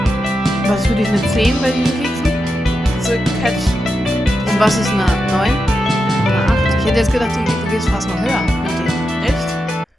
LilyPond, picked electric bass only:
\new Staff \with { instrumentName = "Picked electric bass" } { \clef bass \time 7/8 \key e \minor \tempo 4 = 150 c,2 c,4 c,8 | e,2 e,4 e,8 | b,,2 b,,4 b,,8 | c,2 c,4 c,8 |
c,2 c,4 c,8 | e,8 e,4. b,,4. | e,2 e4. | }